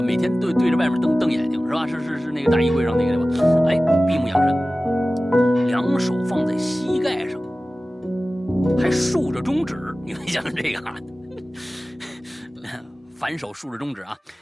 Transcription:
Already playing: B2 B4
0.07 F#3
0.56 B3
1.05 D#4
2.46 E2 A#4
2.92 B2 B4
3.39 E3 D#5
3.87 F#2 E5
4.35 C#3 F#5
4.85 A#3
5.32 B2 B4
5.84 F#3
6.35 D#4
6.88 F#4
8.03 F#3
8.48 B1
8.55 F#2
8.62 D#3 B4
8.69 F#3
8.76 B3
8.83 F#4

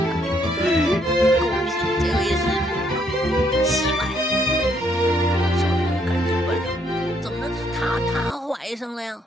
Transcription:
Already playing: C#4 E4
0.02 A4 A5
0.13 E2 G3
0.22 C#5 C#6
0.29 E2 E3
0.43 E2 A3 E4 D5 D6
0.59 E2 G3
0.63 E5 E6
0.73 E2 E3
0.84 D5 D6
0.90 E2 A3
1.03 D2 D3 F4 C5 C6
1.20 D2 A3
1.35 D2 F3 A#4 A#5
1.50 D2 D3 G4 G5
1.65 A4 A5
1.82 D2 F3
1.98 D2 D3
2.12 D2 A3 G4 G5
2.27 D2 F3 F4 G4 F5
2.44 D2 B3 G5
2.50 G4
2.60 D2 G3
2.69 A4 A5
2.75 D2 F3
2.88 D2 B3 G4 B4 B5
3.06 D2 G3 C6
3.12 C5
3.22 D2 F3
3.31 B4 B5
3.37 D2 B3
3.52 C2 D#3 D#4 C5 C6
3.69 C2 C4 D#5 D#6
3.84 C2 G3 D5 D6
4.00 C2 D#3
4.15 C4 D#5 D#6
4.30 C2 G3
4.46 C2 D#3
4.61 C2 C4 C5 C6
4.74 F2 A#3 A#4 A#5
4.79 D4 F4
5.07 D4
5.36 C4 G4 G5
5.86 F4 F5
6.01 F2 C4 F4 A4 A5
6.48 A#4 A#5
6.64 A1 C4 F4 C5 C6
6.85 G4 G5
7.07 A4 A5
7.29 A#1 A#3 D4 F4 A#4 A#5
7.96 C4
8.19 D4

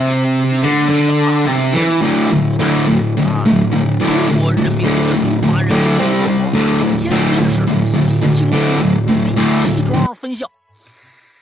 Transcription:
Already playing: C3
0.62 D3
0.89 D3
1.46 C3
1.74 E3
2.02 D2 A2 D3
2.31 D2 A2
2.59 D2 A2 D3
2.87 D2 A2
3.17 D2 A2
3.45 D2 A2
3.72 D2 A2
4.00 D2 A2 D3
4.29 D2 A2
4.57 D2 A2
4.84 D2 A2 D3
5.14 D2 A2
5.43 D2 A2
5.70 D2 A2 D3
5.98 C3 G3 C4
6.26 C3 G3
6.54 D2 A2 D3
6.81 D2 A2
7.11 D2 A2 D3
7.39 D2 A2
7.67 D2 A2
7.94 D2 A2
8.23 D2 A2
8.52 D2 A2 D3
8.80 D2 A2
9.08 D2 A2
9.37 D2 A2 D3
9.65 D2 A2
9.94 D2 A2

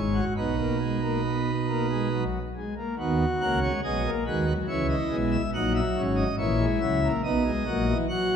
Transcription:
Already playing: G#1 G#2 G#3 C#5
0.14 F#4
0.37 B1 B2 B3 D#4 B4
0.58 A#3
0.81 G#3
1.02 A#3
1.24 B3
1.68 A#3
1.90 G#3
2.12 F#3
2.57 G#3
2.77 A#3
2.99 D#2 D#3 B3 F#4
3.41 C#2 C#3 A#3 F#5
3.62 G#3 C#5
3.83 B1 B2 F#3 G#4 D#5
4.05 A#3
4.26 D#2 D#3 G#3 F#4 B4
4.48 F#3
4.68 C#2 C#3 E3 E4 C#5
4.90 D#5
5.10 B1 B2 G#3
5.31 E5
5.54 A#1 A#2 F#3 D#4 F#5
5.75 E5
5.97 G#1 G#2 C#4
6.16 D#5
6.38 A#1 A#2 E3 E4 C#5
6.61 G#3
6.81 C#2 C#3 F#3 E5
7.04 A#3
7.24 B1 B2 B3 D#4 D#5
7.45 G#3
7.67 A#1 A#2 F#3 F#4
7.88 E3
8.09 F#3 F#4 F#5

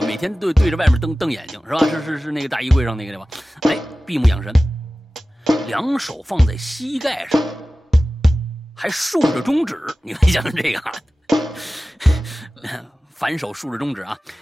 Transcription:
0.56 kick, snare, closed hi-hat
0.87 kick, closed hi-hat
1.48 closed hi-hat
1.79 snare, closed hi-hat
2.40 closed hi-hat
2.71 kick, closed hi-hat
3.32 closed hi-hat
3.63 snare, closed hi-hat
4.24 kick, closed hi-hat
4.55 kick, closed hi-hat
5.16 closed hi-hat
5.46 snare, closed hi-hat
6.08 closed hi-hat
6.39 kick, closed hi-hat
7.01 closed hi-hat
7.31 snare, closed hi-hat
7.93 kick, closed hi-hat
8.24 kick, closed hi-hat
8.89 closed hi-hat
9.21 snare, closed hi-hat
9.88 closed hi-hat
10.23 kick, closed hi-hat
10.93 closed hi-hat
11.29 snare, closed hi-hat
12.06 kick, snare, closed hi-hat

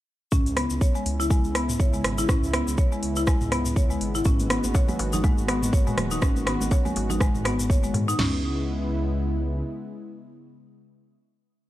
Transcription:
0.32 C#2 C#3 G#3 B3 C#4 E4, kick, mid tom, shaker
0.46 open hi-hat, shaker
0.57 B3, cross-stick, open hi-hat
0.70 C#2, shaker
0.81 C#5, kick, shaker
0.95 G#3, shaker
1.06 C#2, open hi-hat
1.20 E4, shaker
1.30 G#3, kick, shaker
1.44 C#2, shaker
1.55 B3, cross-stick, open hi-hat
1.69 mid tom, shaker
1.80 C#2 C#5, kick, shaker
1.93 G#3, shaker
2.04 G#1, cross-stick, open hi-hat
2.18 E4, shaker
2.29 C#2 C#4, kick, cross-stick, mid tom, shaker
2.44 shaker
2.53 B3, cross-stick, open hi-hat
2.68 C#2, shaker
2.78 C#5, kick, shaker
2.92 G#3, shaker
3.03 C#2, open hi-hat
3.16 E4, shaker
3.27 G#3, kick, cross-stick, shaker
3.41 C#2, mid tom, shaker
3.52 B3, cross-stick, open hi-hat
3.65 mid tom, open hi-hat, shaker
3.76 C#2 C#5, kick, shaker
3.90 G#3, shaker
4.01 G#1, open hi-hat
4.15 E4, shaker
4.25 G#1 D#3 C#4 F#4, kick, mid tom, darbuka ka, shaker
4.39 open hi-hat, high conga, shaker
4.50 B3, cross-stick, open hi-hat
4.64 G#1, high conga, shaker
4.75 C#5, kick, darbuka tek, shaker
4.88 G#3, high conga, low conga, shaker
4.99 G#1, open hi-hat, darbuka tek
5.13 D#4, low conga, shaker
5.24 G#3, kick, darbuka tek, high conga, shaker
5.38 G#1, shaker
5.48 B3, cross-stick, open hi-hat, darbuka tek
5.62 mid tom, high conga, shaker
5.73 G#1 C#5, kick, darbuka ka, shaker
5.87 G#3, darbuka dum, shaker
5.97 D#1, cross-stick, open hi-hat, high conga, low conga, darbuka dum
6.11 D#4, shaker
6.22 G#1 C#4, kick, cross-stick, mid tom, darbuka ka, shaker
6.36 high conga, shaker
6.46 B3, cross-stick, open hi-hat, darbuka tek
6.61 G#1, high conga, shaker
6.71 C#5, kick, darbuka tek, shaker
6.85 G#3, high conga, low conga, shaker
6.96 G#1, open hi-hat, darbuka tek
7.10 D#4, low conga, shaker
7.21 G#3, kick, cross-stick, shaker
7.35 G#1, mid tom, shaker
7.44 B3, cross-stick, open hi-hat, darbuka ka, darbuka tek
7.59 mid tom, open hi-hat, shaker
7.70 F#1 C#5, kick, darbuka tek, high conga, shaker
7.83 G#3, shaker
7.94 G#2, open hi-hat, darbuka ka, darbuka dum
8.08 D#4, shaker
8.19 C#2 C#3 G#3 B3 C#4 E4, snare, floor tom, crash

